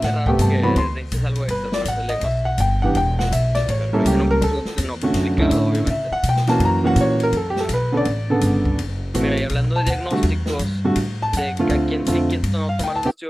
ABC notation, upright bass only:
X:1
M:4/4
L:1/8
Q:"Swing" 1/4=164
K:D
V:1 name="Upright bass" clef=bass
A,,2 G,,2 D,,2 B,,,2 | G,,,2 A,,,2 B,,,2 G,,,2 | E,,,2 B,,,2 A,,,2 C,,2 | D,, z E,,2 F,,2 A,,2 |
C, z B,,2 F,,2 ^A,,2 | [K:Bm] F,,2 B,,,2 A,,,2 G,,,2 | F,,,2 A,,,2 B,,,2 ^D,,2 | E,,2 G,,2 A,,2 F,,2 |
D,,2 =F,,2 G,,2 D,,2 |]